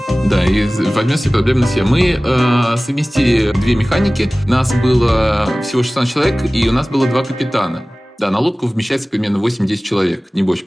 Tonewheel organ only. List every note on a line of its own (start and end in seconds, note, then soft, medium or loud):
0.09 0.21 D#3 medium
0.09 0.21 G3 medium
0.09 0.21 C4 medium
0.32 0.40 C3 medium
0.71 0.79 C3 medium
0.85 0.98 D#3 medium
0.85 0.98 G3 medium
0.85 0.98 C4 medium
1.08 1.17 C3 medium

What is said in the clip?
Да, и возьмем себе проблемы на себя. Мы э, совместили две механики. Нас было всего 16 человек, и у нас было два капитана. Да, на лодку вмещается примерно 8-10 человек, не больше.